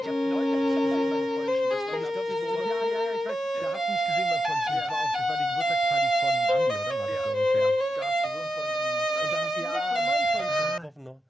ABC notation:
X:1
M:4/4
L:1/16
Q:1/4=67
K:Bbm
V:1 name="Violin"
[DB]6 c A B6 d2 | f3 =a g a g2 f4 c e d2 | c2 d f e6- e g f2 e2 |]